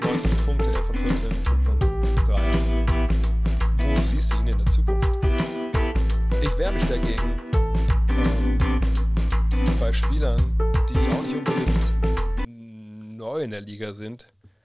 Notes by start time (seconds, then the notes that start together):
0.02 B3 C4 D4 G4 A4, snare, closed hi-hat, darbuka tek
0.13 snare, closed hi-hat
0.23 A1, snare, closed hi-hat, darbuka tek
0.30 snare, closed hi-hat
0.38 closed hi-hat, darbuka tek
0.59 A4, snare, darbuka tek
0.73 E1, closed hi-hat, darbuka tek
0.94 B3 C4 D4 B4, darbuka tek
1.09 snare, closed hi-hat, darbuka tek
1.31 snare, darbuka tek
1.45 C2, closed hi-hat, darbuka tek
1.66 darbuka tek
1.81 A1 G4, kick, closed hi-hat, darbuka tek
2.02 snare, darbuka tek
2.17 kick, closed hi-hat, darbuka tek
2.37 B3 E4 G4, darbuka tek
2.52 snare, closed hi-hat, darbuka tek
2.73 darbuka tek
2.87 B3 E4 G4, kick, closed hi-hat, darbuka tek
3.09 A1, snare, darbuka tek
3.24 closed hi-hat, darbuka tek
3.45 snare, darbuka tek
3.60 A1, closed hi-hat, darbuka tek
3.79 B3 E4 B4, closed hi-hat, darbuka tek
3.96 snare, closed hi-hat, darbuka tek
4.17 darbuka tek
4.31 closed hi-hat, darbuka tek
4.52 darbuka tek
4.67 kick, closed hi-hat, darbuka tek
4.87 G4, darbuka tek
5.02 kick, closed hi-hat, darbuka tek
5.22 B3 E4 G4, kick, darbuka tek
5.38 snare, closed hi-hat, darbuka tek
5.60 darbuka tek
5.73 B3 E4 G4 A4, kick, closed hi-hat, darbuka tek
5.94 A1, snare, darbuka tek
6.10 closed hi-hat, darbuka tek
6.30 B4, snare, darbuka tek
6.45 E1, closed hi-hat, darbuka tek
6.65 B3 E4 G4, darbuka tek
6.81 snare, closed hi-hat, darbuka tek
7.03 snare, darbuka tek
7.17 E1, closed hi-hat, darbuka tek
7.38 darbuka tek
7.53 A1 A4, kick, closed hi-hat, darbuka tek
7.74 snare, darbuka tek
7.88 kick, closed hi-hat, darbuka tek
8.09 B3 C4 D4 G4, darbuka tek
8.24 snare, closed hi-hat, darbuka tek
8.45 darbuka tek
8.60 B3 C4 D4 G4, kick, closed hi-hat, darbuka tek
8.80 A1, snare, darbuka tek
8.95 closed hi-hat, darbuka tek
9.16 snare, darbuka tek
9.30 A1, closed hi-hat, darbuka tek
9.51 B3 C4 D4 B4, closed hi-hat, darbuka tek
9.66 snare, closed hi-hat, darbuka tek
9.88 darbuka tek
10.02 closed hi-hat, darbuka tek
10.23 darbuka tek
10.38 kick, closed hi-hat, darbuka tek
10.60 A4, darbuka tek
10.74 kick, closed hi-hat, darbuka tek
10.95 B3 C4 D4 G4 A4, kick, darbuka tek
11.10 snare, closed hi-hat, darbuka tek
11.32 darbuka tek
11.46 B3 C4 D4 G4 A4, snare, closed hi-hat, darbuka tek
11.56 snare, closed hi-hat
11.66 A1, snare, closed hi-hat, darbuka tek
11.74 snare, closed hi-hat
11.81 closed hi-hat, darbuka tek
12.03 A4, snare, darbuka tek
12.17 E1, closed hi-hat, darbuka tek
12.37 B3 C4 D4 B4, darbuka tek